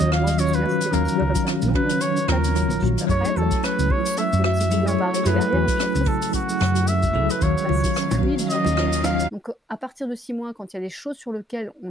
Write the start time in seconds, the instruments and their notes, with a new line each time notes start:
Already playing: tine electric piano D#3 F#3 C#4 F5, flugelhorn D#5
0.01 fingered electric bass D#2
0.12 kalimba F4, flugelhorn F5, cross-stick
0.27 closed hi-hat, cabasa
0.38 tine electric piano D#3 F#3 C#4 F4, kalimba C#4, flugelhorn C#5, closed hi-hat, cabasa
0.53 flugelhorn B4, cabasa
0.66 kalimba F#4
0.81 closed hi-hat, cabasa
0.91 fingered electric bass D#2, tine electric piano D#3 C#4 F5, kalimba C#4, flugelhorn A#4, closed hi-hat, cabasa
0.95 tine electric piano F#3
1.08 cabasa
1.20 fingered electric bass C#2, kalimba F4
1.35 kick, closed hi-hat, cabasa
1.46 kalimba C#4, cross-stick, closed hi-hat, cabasa
1.62 fingered electric bass A#1, cabasa
1.74 kalimba F#4, flugelhorn B4, kick, mid tom
1.89 closed hi-hat, cabasa
2.01 kalimba C#4, flugelhorn C#5, closed hi-hat, cabasa
2.17 cabasa
2.28 fingered electric bass D#2, kalimba F4, flugelhorn A#4, cross-stick, mid tom
2.44 closed hi-hat, cabasa
2.53 tine electric piano D#3 F#3 C#4 F4, kalimba C#4, closed hi-hat, cabasa
2.70 fingered electric bass A#1, cabasa
2.82 fingered electric bass A#1, kalimba F#4
2.98 closed hi-hat, cabasa
3.07 fingered electric bass F#2, tine electric piano F#3 E4 G#4, kalimba C#4, flugelhorn C#5, kick, closed hi-hat, cabasa
3.11 tine electric piano A3
3.25 cabasa
3.36 fingered electric bass E2, kalimba F#4, flugelhorn A4
3.51 kick, closed hi-hat, cabasa
3.63 kalimba C#4, flugelhorn B4, cross-stick, closed hi-hat, cabasa
3.79 fingered electric bass C#2, cabasa
3.90 kalimba G#4, flugelhorn C#5, kick
4.06 closed hi-hat, cabasa
4.17 kalimba C#4, flugelhorn E5, closed hi-hat, cabasa
4.33 fingered electric bass F#2, cabasa
4.44 kalimba F#4, flugelhorn E5, cross-stick
4.60 closed hi-hat, cabasa
4.70 tine electric piano F#3 E4 G#4 A4, kalimba C#4, closed hi-hat, cabasa
4.88 flugelhorn C#5, cabasa
4.99 kalimba G#4
5.14 closed hi-hat, cabasa
5.23 fingered electric bass F#2, tine electric piano F#3 E4 G#4, kalimba C#4, flugelhorn B4, closed hi-hat, cabasa
5.27 tine electric piano A3
5.41 cabasa
5.53 fingered electric bass E2, kalimba F#4
5.68 kick, closed hi-hat, cabasa
5.79 kalimba C#4, cross-stick, closed hi-hat, cabasa
5.95 fingered electric bass C#2, cabasa
6.06 kalimba G#4, flugelhorn A4, kick, mid tom
6.22 closed hi-hat, cabasa
6.33 kalimba C#4, flugelhorn F#4, kick, closed hi-hat, cabasa
6.49 cabasa
6.61 fingered electric bass F#2, kalimba E4, cross-stick, mid tom
6.76 closed hi-hat, cabasa
6.87 kalimba C#4, flugelhorn E5, closed hi-hat, cabasa
7.03 fingered electric bass F#1, kick, cabasa
7.13 fingered electric bass C#2, tine electric piano F#3 E4 G#4 A4, kalimba G#4
7.30 flugelhorn B4, closed hi-hat, cabasa
7.39 fingered electric bass D#2, tine electric piano D#3 C#4 F5, string section D#3 F#3 C#4 F5, kalimba C#4, flugelhorn C#5, kick, closed hi-hat, cabasa
7.43 tine electric piano F#3
7.58 cabasa
7.69 fingered electric bass C#2, kalimba F4, high bongo
7.84 kick, closed hi-hat, cabasa
7.96 kalimba C#4, cross-stick, closed hi-hat, cabasa
8.11 fingered electric bass A#1, high bongo, cabasa
8.23 kalimba F#4, kick
8.39 closed hi-hat, cabasa
8.50 kalimba C#4, flugelhorn D#5, closed hi-hat, cabasa
8.64 fingered electric bass D#2, high bongo, cabasa
8.77 kalimba F4, cross-stick
8.93 closed hi-hat, cabasa
9.02 tine electric piano D#3 F#3 C#4 F4, kalimba C#4, flugelhorn F5, closed hi-hat, high bongo, cabasa
9.20 cabasa